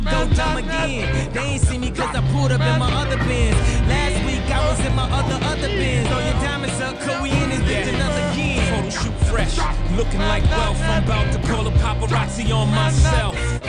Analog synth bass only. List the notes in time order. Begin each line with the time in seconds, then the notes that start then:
2.17 C1
2.83 A#1
3.87 C1
4.23 C1
4.90 A#1
5.93 C1
7.32 C1
7.98 F1
9.01 G1
10.40 C1
11.07 A#1
12.10 C1
12.46 C1
13.12 A#1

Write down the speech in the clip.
go dumb again. They ain't see me cause I pulled up in my other bins. Last week I was in my other, other bins. Oh, your diamonds up, could we in this bitch another again? Photo shoot fresh, looking like wealth. I'm about to call a paparazzi on myself.